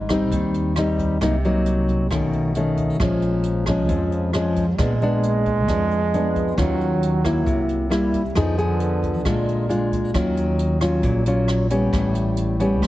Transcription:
Already playing: G#1 G#2
0.09 G3 C4 D#4, kick, cross-stick, closed hi-hat
0.31 D#2 D#3, kick, closed hi-hat
0.54 closed hi-hat
0.76 G3 C4 D#4, cross-stick, closed hi-hat
0.99 kick, closed hi-hat
1.21 C2 C3 F#3 A#3 D#4, kick, cross-stick, closed hi-hat
1.44 F#3 A#3 D#4, closed hi-hat
1.66 closed hi-hat
1.88 kick, closed hi-hat
2.11 B1 B2 D#3 A3 C#4, kick, cross-stick, closed hi-hat
2.33 closed hi-hat
2.55 D#3 A3 C#4, closed hi-hat
2.77 kick, closed hi-hat
3.00 A#1 A#2 F3 G#3 C#4, kick, cross-stick, closed hi-hat
3.22 closed hi-hat
3.43 closed hi-hat
3.66 F3 G#3 C#4, kick, cross-stick, closed hi-hat
3.89 F2, kick, closed hi-hat
4.12 closed hi-hat
4.33 F3 G#3 C#4, cross-stick, closed hi-hat
4.56 kick, closed hi-hat
4.77 A#1 A#2 G#3 B3 D4, kick, cross-stick, closed hi-hat
5.02 G#3 B3 D4, closed hi-hat
5.23 closed hi-hat
5.46 kick, closed hi-hat
5.68 F2 F3 G#3 B3 D4, kick, cross-stick, closed hi-hat
5.91 closed hi-hat
6.14 G#3 B3 D4, closed hi-hat
6.35 kick, closed hi-hat
6.58 D#2 D#3 F#3 C#4 F4, kick, cross-stick, closed hi-hat
6.81 closed hi-hat
7.03 closed hi-hat
7.24 A#3 E4, kick, cross-stick, closed hi-hat
7.46 C2 C3, kick, closed hi-hat
7.69 closed hi-hat
7.90 G3 A#3 E4, cross-stick, closed hi-hat
8.13 kick, closed hi-hat
8.30 C#3
8.35 F2 D3 F3 B3 D#4 G#4, kick, cross-stick, closed hi-hat
8.58 B3 G#4, closed hi-hat
8.80 closed hi-hat
9.03 kick, closed hi-hat
9.25 A#1 A#2 G#3 D4 F4, kick, cross-stick, closed hi-hat
9.48 closed hi-hat
9.69 G#3 D4 F4, closed hi-hat
9.92 kick, closed hi-hat
10.14 D#2 D#3 F#3 C#4 F4, kick, cross-stick, closed hi-hat
10.37 closed hi-hat
10.59 closed hi-hat
10.81 F#3 C#4 F4, cross-stick, closed hi-hat
11.03 A#1 A#2, kick, closed hi-hat
11.26 F#3 C#4 F4, closed hi-hat
11.48 cross-stick, closed hi-hat
11.70 G3 B3 C#4, closed hi-hat
11.93 A1 A2, kick, cross-stick, closed hi-hat
12.15 closed hi-hat
12.37 closed hi-hat
12.60 G3 B3 C#4, closed hi-hat
12.82 E2 E3, kick, cross-stick, closed hi-hat

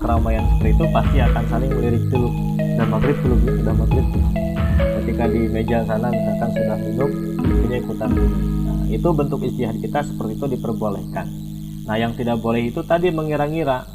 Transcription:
Already playing: D#4 G4 D#5 A#5
0.06 D#2, closed hi-hat
0.17 D#1, kick
0.39 G#1 D#3 G#5, kick, closed hi-hat
0.51 closed hi-hat
0.61 G#1 G#3, kick, closed hi-hat
0.72 closed hi-hat
0.83 D#3 D#5, closed hi-hat
0.95 B1, closed hi-hat
1.05 G#1, kick, clap, closed hi-hat
1.17 G#1, kick
1.27 D#3 B4, clap, closed hi-hat
1.39 closed hi-hat
1.49 D#4, closed hi-hat
1.61 closed hi-hat
1.71 G#4, closed hi-hat
1.83 G#2, closed hi-hat
2.15 G#1 D#3 G#5, closed hi-hat
2.27 closed hi-hat
2.37 G#3, closed hi-hat
2.49 closed hi-hat
2.59 D#3 D#5, closed hi-hat
2.71 closed hi-hat
2.81 clap, open hi-hat
3.03 D#3 B4, clap, closed hi-hat
3.15 closed hi-hat
3.25 G#1 D#4, kick, closed hi-hat
3.37 closed hi-hat
3.48 G#4, closed hi-hat
3.59 closed hi-hat
3.70 G1, kick
3.91 C#2 E3 G#5, kick, closed hi-hat
4.03 closed hi-hat
4.14 C#2 G#3, kick, closed hi-hat
4.25 closed hi-hat
4.36 E3 E5, closed hi-hat
4.47 closed hi-hat
4.58 C#2, kick, clap, closed hi-hat
4.70 C#2, kick
4.80 E3 C#5, clap, closed hi-hat
4.92 closed hi-hat
5.01 E4, closed hi-hat
5.14 closed hi-hat
5.24 G#4, closed hi-hat
5.36 closed hi-hat
5.68 E3 G#5
5.91 G#3
6.13 E3 E5
6.56 E3 C#5
6.79 E4
7.01 G#4
7.39 D#3 B3
7.43 G#1 G#3 D#4, kick, snare
7.47 B3 D#4
7.51 G#4
8.05 D#3 B3
8.09 G#1 G#3 D#4, kick, crash
8.13 B3 D#4
8.17 G#4

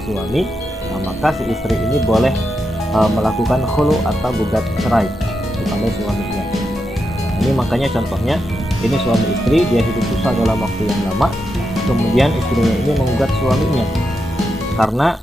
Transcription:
Already playing: C#2 C#3 E3 E4 F#4
0.16 C#2 B3 G#4
0.40 E4
0.61 B3 A#4
0.72 C#4
0.82 C#2 B3 B4
1.04 E3 D#5
1.25 C#3 E5
1.48 D#3 F#5
1.69 E2 E5, kick, closed hi-hat
1.91 E2 G#3 A#4, closed hi-hat
2.03 kick
2.13 G#4, snare, closed hi-hat
2.35 B3 B4 D#5, kick, closed hi-hat
2.58 E2 G#3, kick, closed hi-hat
2.73 E5
2.80 E3 D#5 G#5, closed hi-hat
2.91 snare
3.01 G#3 B4, snare, closed hi-hat
3.24 B3 G#5, closed hi-hat
3.45 E2 E5, kick, closed hi-hat
3.67 E2 G#3 G#4, closed hi-hat
3.79 kick
3.90 G#4, snare, closed hi-hat
4.11 B3 A#4 C#5, kick, closed hi-hat
4.23 snare
4.33 E2 G#3 B4, closed hi-hat
4.54 E3 C#5 D#5, closed hi-hat
4.67 kick
4.77 G#3 E5, snare, closed hi-hat
4.99 B3 E5, closed hi-hat
5.20 C#2 C#3 D#5 E5, kick, closed hi-hat
5.43 C#2 B3 A#4, closed hi-hat
5.54 C#5, kick
5.65 E4 G#4, snare, closed hi-hat
5.87 C#4 F#4 B4, kick, closed hi-hat
5.99 snare
6.09 C#2 G#3 G#4, kick, closed hi-hat
6.21 B3
6.31 E3 G#5, closed hi-hat
6.42 B4
6.52 B3 B4, snare, closed hi-hat
6.75 C#4 C#5, closed hi-hat
6.87 G#4
6.96 E2 E3 G#3 D#4, kick, closed hi-hat
7.18 E2 G#3 G#4, closed hi-hat
7.29 kick
7.41 D#4, snare, closed hi-hat
7.62 D#4 A#4, kick, closed hi-hat
7.80 E2 F#4 B4, closed hi-hat
7.84 G#3
8.05 E3 D#5, closed hi-hat
8.16 kick
8.28 G#3 E5, snare
8.49 D#4 A#4, mid tom
8.60 floor tom
8.71 F#2, kick, crash
8.93 F#3 C#5 E5, ride
9.14 G#3 F#4, snare, ride
9.26 A#3
9.36 F#3 D#5, ride
9.47 F#2, kick
9.58 C#3 G#4, ride
9.80 C#2 E4 C#5, kick, ride
10.01 C#4, snare, ride
10.13 F#2, kick
10.24 A#3 G#4 C#5, ride
10.45 F#2 A#4, kick, ride
10.67 F#2 F#3, ride
10.89 B3 G#4, snare, ride
11.00 C#4
11.11 F#3 C#5, ride
11.22 C#2, kick
11.32 C#3 A#4, ride
11.45 snare
11.54 F#3 E4, kick, ride
11.76 G#2 C#5, snare, ride
11.87 F#2, kick
11.98 F#2 G#4 B4, ride
12.19 E2 E3 B3 C#4 E4, kick, ride
12.42 E3 C#5 F#5, ride
12.53 snare
12.63 B3 F#4, snare, ride
12.85 E3 E5, ride
12.96 E2, kick
13.07 E2 G#4 C#5, ride
13.18 snare
13.29 G#1 E4 C#5, kick, ride
13.51 C#4 B4, snare, ride
13.62 E2, kick
13.73 B3 G#4, ride
13.95 E2 G#4 A#4, kick, ride
14.17 E2 E3, ride
14.39 B3 G#4, snare, ride
14.61 E3 C#5, ride
14.72 G#1, kick

